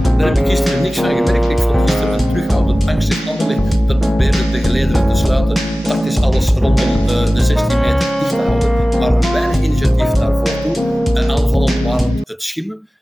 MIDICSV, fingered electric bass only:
0, 0, Header, 1, 2, 480
1, 0, Start_track
1, 0, Tempo, 612245
1, 34, Time_signature, 4, 2, 24, 8
1, 9595, End_track
2, 0, Start_track
2, 0, Title_t, "Fingered electric bass"
2, 0, Program_c, 0, 33
2, 38, Note_on_c, 0, 34, 110
2, 241, Note_off_c, 0, 34, 0
2, 268, Note_on_c, 0, 32, 92
2, 382, Note_off_c, 0, 32, 0
2, 1718, Note_on_c, 0, 34, 91
2, 1828, Note_off_c, 0, 34, 0
2, 1958, Note_on_c, 0, 30, 111
2, 2272, Note_off_c, 0, 30, 0
2, 2330, Note_on_c, 0, 32, 96
2, 2421, Note_off_c, 0, 32, 0
2, 2809, Note_on_c, 0, 30, 94
2, 2900, Note_off_c, 0, 30, 0
2, 3290, Note_on_c, 0, 30, 92
2, 3380, Note_off_c, 0, 30, 0
2, 3638, Note_on_c, 0, 28, 93
2, 3841, Note_off_c, 0, 28, 0
2, 3878, Note_on_c, 0, 30, 106
2, 4080, Note_off_c, 0, 30, 0
2, 4107, Note_on_c, 0, 28, 95
2, 4222, Note_off_c, 0, 28, 0
2, 4836, Note_on_c, 0, 30, 99
2, 5040, Note_off_c, 0, 30, 0
2, 5079, Note_on_c, 0, 32, 89
2, 5281, Note_off_c, 0, 32, 0
2, 5449, Note_on_c, 0, 30, 85
2, 5556, Note_off_c, 0, 30, 0
2, 5556, Note_on_c, 0, 32, 99
2, 5759, Note_off_c, 0, 32, 0
2, 5797, Note_on_c, 0, 34, 101
2, 6111, Note_off_c, 0, 34, 0
2, 6167, Note_on_c, 0, 37, 87
2, 6259, Note_off_c, 0, 37, 0
2, 6648, Note_on_c, 0, 34, 82
2, 6739, Note_off_c, 0, 34, 0
2, 7129, Note_on_c, 0, 34, 82
2, 7220, Note_off_c, 0, 34, 0
2, 7476, Note_on_c, 0, 32, 94
2, 7679, Note_off_c, 0, 32, 0
2, 7718, Note_on_c, 0, 34, 98
2, 7921, Note_off_c, 0, 34, 0
2, 7948, Note_on_c, 0, 32, 91
2, 8062, Note_off_c, 0, 32, 0
2, 9397, Note_on_c, 0, 34, 85
2, 9508, Note_off_c, 0, 34, 0
2, 9595, End_track
0, 0, End_of_file